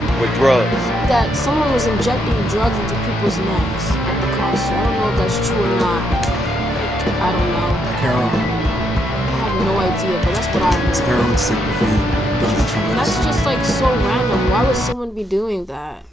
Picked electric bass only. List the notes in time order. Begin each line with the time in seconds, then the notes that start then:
0.08 A#1
0.24 A#1
0.39 A#1
0.56 A#2
0.71 A#1
0.88 A#1
1.04 F1
1.20 D1
1.35 D1
1.52 D1
1.68 D1
1.84 D1
2.00 D1
2.16 A1
2.31 A1
2.46 D1
2.63 A1
2.79 A1
2.95 A1
3.11 A2
3.28 A1
3.41 A1
3.58 E1
3.73 A1
3.90 C2
4.06 C2
4.22 C2
4.39 C2
4.55 C2
4.70 G1
4.85 G2
5.03 B1
5.17 A#1
5.33 A#1
5.50 A#1
5.65 A#2
5.81 A#1
5.96 A#1
6.12 F1
6.28 D1
6.44 D1
6.61 D1
6.77 D1
6.92 D1
7.07 D1
7.23 A1
7.39 A1
7.55 G#1
7.70 A1
7.86 A1
8.02 A1
8.17 A2
8.33 A1
8.49 A1
8.65 E1
8.80 A1
8.97 C2
9.12 C2
9.27 C2
9.45 G#1
9.60 A1
9.76 E1
10.23 D1
10.56 D1
10.71 D1
10.87 D1
11.03 D1
11.18 D1
11.34 G1
11.50 G1
11.83 G1
11.97 G1
12.13 G1
12.30 G1
12.45 G#1
12.59 A1
12.76 A1
13.07 A1
13.23 A1
13.38 A1
13.54 A1
13.68 A1
13.84 A1
14.00 B1
14.32 B1
14.47 B1
14.63 B1
14.80 B1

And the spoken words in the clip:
with drugs. that someone was injecting drugs into people's necks at the concert. I don't know if that's true or not. Like, I don't know. like heroin I have no idea, but that's what I heard. heroin's typically done intravenously that's just like so random. Why would someone be doing that?